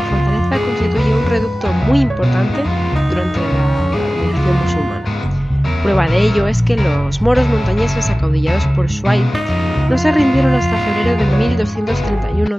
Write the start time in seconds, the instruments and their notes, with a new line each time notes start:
Already playing: overdriven electric guitar C#3 G#3 B3 F4, tenor saxophone F4
0.11 fingered electric bass C#2
0.38 fingered electric bass F2
0.52 fingered electric bass G#2, overdriven electric guitar C#3 G#3 B3 F4, tenor saxophone G#4
0.80 fingered electric bass F2
0.96 fingered electric bass C#2, overdriven electric guitar C#3 G#3 B3 F4, tenor saxophone B4
1.23 fingered electric bass F2
1.39 fingered electric bass G#2
1.61 upright piano G5
1.65 fingered electric bass F2, overdriven electric guitar C#3 G#3 B3 F4, upright piano G#5
1.81 fingered electric bass C#2, upright piano E5
2.07 fingered electric bass G#2, upright piano C#5
2.22 fingered electric bass B2, overdriven electric guitar C#3 G#3 B3 F4
2.49 fingered electric bass G#2
2.54 tenor saxophone D#4
2.65 fingered electric bass F2, overdriven electric guitar C#3 G#3 B3 F4, tenor saxophone F4
2.92 fingered electric bass C#2, tenor saxophone D#4
3.08 fingered electric bass F2
3.34 fingered electric bass G#2, overdriven electric guitar C#3 G#3 B3 F4, tenor saxophone C#4
3.51 fingered electric bass C#2
3.79 fingered electric bass F2
3.93 fingered electric bass G#2, overdriven electric guitar C#3 G#3 B3 F4, tenor saxophone G#4
4.21 fingered electric bass F2
4.33 fingered electric bass C#2, overdriven electric guitar C#3 G#3 B3, tenor saxophone E4
4.37 tenor saxophone F4, overdriven electric guitar F4
4.64 fingered electric bass F2
4.79 fingered electric bass G#2
5.06 fingered electric bass G#2, overdriven electric guitar C#3 G#3 B3 F4
5.23 fingered electric bass F#1
5.50 fingered electric bass C#2
5.64 fingered electric bass E2, overdriven electric guitar F#3 C#4 E4 A#4
5.93 fingered electric bass C#2
6.07 fingered electric bass A#1, overdriven electric guitar F#3 C#4 E4 A#4
6.36 fingered electric bass F#1
6.51 fingered electric bass A#1
6.78 fingered electric bass C#2, overdriven electric guitar F#3 C#4 E4 A#4
6.93 fingered electric bass F#1
7.20 fingered electric bass A1
7.35 fingered electric bass C#2, overdriven electric guitar F#3 C#4 E4 A4
7.63 fingered electric bass A1
7.77 fingered electric bass F#1, overdriven electric guitar F#3 C#4 E4 A4
8.05 fingered electric bass A1
8.20 fingered electric bass C#2
8.47 fingered electric bass D#2, overdriven electric guitar F#3 C#4 E4 A4
8.63 fingered electric bass C#2
8.89 fingered electric bass G#2
9.05 fingered electric bass B2, overdriven electric guitar C#3 G#3 B3 F4
9.33 fingered electric bass G#2, tenor saxophone D#4
9.48 fingered electric bass F2, overdriven electric guitar C#3 G#3 B3 F4
9.76 fingered electric bass C#2
9.88 fingered electric bass F2, tenor saxophone E4
9.94 tenor saxophone F4
10.18 fingered electric bass G#2, overdriven electric guitar C#3 G#3 B3 F4
10.34 fingered electric bass C#2, tenor saxophone F4
10.61 fingered electric bass F2
10.76 fingered electric bass G#2, overdriven electric guitar C#3 G#3 B3 F4
11.04 fingered electric bass F2, upright piano G#4
11.18 fingered electric bass C#2, overdriven electric guitar C#3 G#3 B3 F4, upright piano B4
11.28 upright piano C5
11.33 upright piano C#5
11.47 fingered electric bass F2
11.63 fingered electric bass G#2
11.75 upright piano G#4
11.87 fingered electric bass F#1, overdriven electric guitar C#3 G#3 B3 F4, upright piano B4
12.03 fingered electric bass G#1, upright piano G#4
12.13 upright piano G4
12.17 upright piano G#4
12.32 fingered electric bass D#2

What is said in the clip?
fortaleza constituye un reducto muy importante durante la dominación musulmana. Prueba de ello es que los moros montañeses acaudillados por Shuaib no se rindieron hasta febrero de 1231